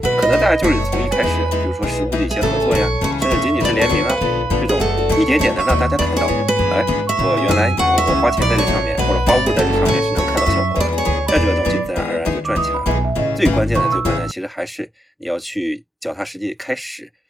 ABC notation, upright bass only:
X:1
M:4/4
L:1/8
Q:"Swing" 1/4=201
K:E
V:1 name="Upright bass" clef=bass
B,,,4 F,,,4 | E,,4 B,,,4 | [K:A] A,,,2 B,,,2 C,,2 E,,2 | D,,2 C,,2 B,,,2 A,,,2 |
F,,,2 C,,2 D,, z ^D,,2 | E,,2 G,,2 F,,2 G,,2 | A,,2 F,,2 E,,2 C,,2 | B,,,2 A,,,2 B,,,2 G,,,2 |
F,,,2 A,,,2 C,,2 F,,2 | E,,2 D,,2 E,,2 F,, z | [K:E] E,,2 D,,2 C,,2 B,,,2 | A,,,2 G,,,2 B,,,2 A,,,2 |]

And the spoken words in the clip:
可能大家就是从一开始，比如说实物的一些合作呀，甚至仅仅是联名啊，这种一点点的让大家看到，哎。我原来我我花钱在这上面，或者花物在这上面是能看到效果的，那这个东西自然而然就赚起来了。最关键的最关键，其实还是你要去脚踏实地开始。